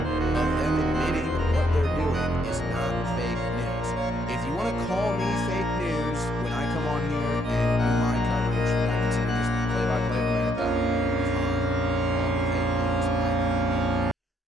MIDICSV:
0, 0, Header, 1, 2, 480
1, 0, Start_track
1, 0, Key_signature, -5, "minor"
1, 0, Tempo, 591716
1, 38, Time_signature, 4, 2, 24, 8
1, 1478, Tempo, 612245
1, 4358, Tempo, 638298
1, 5318, Tempo, 685714
1, 6278, Tempo, 740741
1, 6758, Tempo, 804290
1, 7238, Tempo, 894188
1, 9613, End_track
2, 0, Start_track
2, 0, Title_t, "Pipe organ"
2, 0, Program_c, 0, 19
2, 34, Note_on_c, 0, 27, 108
2, 34, Note_on_c, 0, 39, 100
2, 35, Note_on_c, 0, 72, 85
2, 143, Note_off_c, 0, 72, 0
2, 155, Note_on_c, 0, 66, 85
2, 263, Note_off_c, 0, 66, 0
2, 274, Note_on_c, 0, 60, 77
2, 275, Note_on_c, 0, 78, 112
2, 277, Note_on_c, 0, 72, 81
2, 377, Note_off_c, 0, 78, 0
2, 378, Note_off_c, 0, 72, 0
2, 394, Note_on_c, 0, 51, 81
2, 488, Note_off_c, 0, 60, 0
2, 498, Note_off_c, 0, 51, 0
2, 515, Note_on_c, 0, 51, 76
2, 515, Note_on_c, 0, 78, 86
2, 622, Note_off_c, 0, 78, 0
2, 641, Note_on_c, 0, 66, 75
2, 728, Note_off_c, 0, 51, 0
2, 745, Note_off_c, 0, 66, 0
2, 758, Note_on_c, 0, 60, 68
2, 758, Note_on_c, 0, 72, 72
2, 758, Note_on_c, 0, 78, 83
2, 858, Note_off_c, 0, 72, 0
2, 858, Note_off_c, 0, 78, 0
2, 878, Note_on_c, 0, 51, 80
2, 960, Note_off_c, 0, 60, 0
2, 963, Note_off_c, 0, 27, 0
2, 964, Note_off_c, 0, 39, 0
2, 978, Note_off_c, 0, 51, 0
2, 998, Note_on_c, 0, 28, 98
2, 999, Note_on_c, 0, 40, 95
2, 1000, Note_on_c, 0, 72, 77
2, 1105, Note_off_c, 0, 72, 0
2, 1119, Note_on_c, 0, 70, 79
2, 1225, Note_off_c, 0, 70, 0
2, 1237, Note_on_c, 0, 79, 103
2, 1238, Note_on_c, 0, 72, 78
2, 1339, Note_off_c, 0, 79, 0
2, 1340, Note_off_c, 0, 72, 0
2, 1359, Note_on_c, 0, 52, 77
2, 1462, Note_off_c, 0, 52, 0
2, 1466, Note_off_c, 0, 28, 0
2, 1466, Note_off_c, 0, 40, 0
2, 1480, Note_on_c, 0, 41, 91
2, 1481, Note_on_c, 0, 29, 84
2, 1482, Note_on_c, 0, 75, 84
2, 1586, Note_off_c, 0, 75, 0
2, 1600, Note_on_c, 0, 69, 62
2, 1705, Note_off_c, 0, 69, 0
2, 1723, Note_on_c, 0, 75, 65
2, 1724, Note_on_c, 0, 78, 91
2, 1821, Note_off_c, 0, 75, 0
2, 1822, Note_off_c, 0, 78, 0
2, 1837, Note_on_c, 0, 48, 64
2, 1938, Note_off_c, 0, 48, 0
2, 1941, Note_off_c, 0, 29, 0
2, 1941, Note_off_c, 0, 41, 0
2, 1958, Note_on_c, 0, 73, 69
2, 1959, Note_on_c, 0, 34, 70
2, 1959, Note_on_c, 0, 46, 83
2, 2063, Note_off_c, 0, 73, 0
2, 2078, Note_on_c, 0, 70, 65
2, 2184, Note_off_c, 0, 70, 0
2, 2196, Note_on_c, 0, 58, 61
2, 2196, Note_on_c, 0, 73, 58
2, 2199, Note_on_c, 0, 77, 60
2, 2297, Note_off_c, 0, 73, 0
2, 2299, Note_off_c, 0, 77, 0
2, 2315, Note_on_c, 0, 53, 61
2, 2409, Note_off_c, 0, 58, 0
2, 2414, Note_off_c, 0, 53, 0
2, 2430, Note_on_c, 0, 53, 59
2, 2431, Note_on_c, 0, 82, 89
2, 2539, Note_off_c, 0, 82, 0
2, 2554, Note_on_c, 0, 70, 54
2, 2645, Note_off_c, 0, 53, 0
2, 2660, Note_off_c, 0, 70, 0
2, 2670, Note_on_c, 0, 58, 57
2, 2672, Note_on_c, 0, 73, 52
2, 2672, Note_on_c, 0, 77, 62
2, 2774, Note_off_c, 0, 73, 0
2, 2774, Note_off_c, 0, 77, 0
2, 2791, Note_on_c, 0, 53, 56
2, 2885, Note_off_c, 0, 58, 0
2, 2896, Note_off_c, 0, 53, 0
2, 2910, Note_on_c, 0, 73, 65
2, 2912, Note_on_c, 0, 53, 55
2, 3019, Note_off_c, 0, 73, 0
2, 3034, Note_on_c, 0, 70, 52
2, 3127, Note_off_c, 0, 53, 0
2, 3141, Note_off_c, 0, 70, 0
2, 3148, Note_on_c, 0, 58, 55
2, 3150, Note_on_c, 0, 73, 57
2, 3152, Note_on_c, 0, 77, 60
2, 3253, Note_off_c, 0, 73, 0
2, 3254, Note_off_c, 0, 77, 0
2, 3266, Note_on_c, 0, 53, 59
2, 3364, Note_off_c, 0, 58, 0
2, 3371, Note_off_c, 0, 53, 0
2, 3386, Note_on_c, 0, 53, 57
2, 3387, Note_on_c, 0, 82, 67
2, 3496, Note_off_c, 0, 82, 0
2, 3508, Note_on_c, 0, 70, 58
2, 3604, Note_off_c, 0, 53, 0
2, 3618, Note_off_c, 0, 70, 0
2, 3632, Note_on_c, 0, 77, 57
2, 3633, Note_on_c, 0, 58, 55
2, 3633, Note_on_c, 0, 73, 50
2, 3736, Note_off_c, 0, 73, 0
2, 3736, Note_off_c, 0, 77, 0
2, 3758, Note_on_c, 0, 53, 56
2, 3838, Note_off_c, 0, 58, 0
2, 3845, Note_off_c, 0, 34, 0
2, 3845, Note_off_c, 0, 46, 0
2, 3858, Note_off_c, 0, 53, 0
2, 3868, Note_on_c, 0, 46, 80
2, 3870, Note_on_c, 0, 34, 76
2, 3871, Note_on_c, 0, 74, 71
2, 4087, Note_off_c, 0, 74, 0
2, 4114, Note_on_c, 0, 58, 67
2, 4115, Note_on_c, 0, 80, 93
2, 4331, Note_off_c, 0, 58, 0
2, 4331, Note_off_c, 0, 80, 0
2, 4361, Note_on_c, 0, 53, 55
2, 4363, Note_on_c, 0, 70, 67
2, 4570, Note_off_c, 0, 53, 0
2, 4571, Note_off_c, 0, 70, 0
2, 4593, Note_on_c, 0, 74, 63
2, 4594, Note_on_c, 0, 58, 59
2, 4806, Note_off_c, 0, 58, 0
2, 4806, Note_off_c, 0, 74, 0
2, 4829, Note_on_c, 0, 53, 58
2, 4833, Note_on_c, 0, 70, 65
2, 5046, Note_off_c, 0, 53, 0
2, 5048, Note_off_c, 0, 70, 0
2, 5071, Note_on_c, 0, 80, 69
2, 5072, Note_on_c, 0, 58, 67
2, 5290, Note_off_c, 0, 80, 0
2, 5291, Note_off_c, 0, 58, 0
2, 5314, Note_on_c, 0, 70, 79
2, 5315, Note_on_c, 0, 53, 68
2, 5522, Note_off_c, 0, 70, 0
2, 5523, Note_off_c, 0, 53, 0
2, 5547, Note_on_c, 0, 58, 72
2, 5548, Note_on_c, 0, 74, 72
2, 5749, Note_off_c, 0, 58, 0
2, 5750, Note_off_c, 0, 74, 0
2, 5755, Note_off_c, 0, 46, 0
2, 5756, Note_off_c, 0, 34, 0
2, 5782, Note_on_c, 0, 46, 94
2, 5783, Note_on_c, 0, 75, 83
2, 5784, Note_on_c, 0, 34, 85
2, 6001, Note_off_c, 0, 75, 0
2, 6028, Note_on_c, 0, 58, 74
2, 6028, Note_on_c, 0, 78, 106
2, 6250, Note_off_c, 0, 58, 0
2, 6250, Note_off_c, 0, 78, 0
2, 6277, Note_on_c, 0, 54, 75
2, 6277, Note_on_c, 0, 70, 81
2, 6488, Note_off_c, 0, 54, 0
2, 6488, Note_off_c, 0, 70, 0
2, 6516, Note_on_c, 0, 75, 91
2, 6517, Note_on_c, 0, 58, 82
2, 6733, Note_off_c, 0, 75, 0
2, 6734, Note_off_c, 0, 58, 0
2, 6758, Note_on_c, 0, 54, 71
2, 6758, Note_on_c, 0, 70, 94
2, 6967, Note_off_c, 0, 54, 0
2, 6967, Note_off_c, 0, 70, 0
2, 6990, Note_on_c, 0, 58, 75
2, 6992, Note_on_c, 0, 78, 88
2, 7210, Note_off_c, 0, 58, 0
2, 7211, Note_off_c, 0, 78, 0
2, 7234, Note_on_c, 0, 70, 88
2, 7235, Note_on_c, 0, 54, 80
2, 7442, Note_off_c, 0, 70, 0
2, 7443, Note_off_c, 0, 54, 0
2, 7466, Note_on_c, 0, 75, 73
2, 7467, Note_on_c, 0, 58, 69
2, 7670, Note_off_c, 0, 75, 0
2, 7671, Note_off_c, 0, 58, 0
2, 7685, Note_off_c, 0, 34, 0
2, 7685, Note_off_c, 0, 46, 0
2, 7707, Note_on_c, 0, 34, 70
2, 7707, Note_on_c, 0, 58, 57
2, 7707, Note_on_c, 0, 61, 63
2, 7709, Note_on_c, 0, 41, 56
2, 7709, Note_on_c, 0, 53, 58
2, 7709, Note_on_c, 0, 65, 60
2, 9613, Note_off_c, 0, 34, 0
2, 9613, Note_off_c, 0, 41, 0
2, 9613, Note_off_c, 0, 53, 0
2, 9613, Note_off_c, 0, 58, 0
2, 9613, Note_off_c, 0, 61, 0
2, 9613, Note_off_c, 0, 65, 0
2, 9613, End_track
0, 0, End_of_file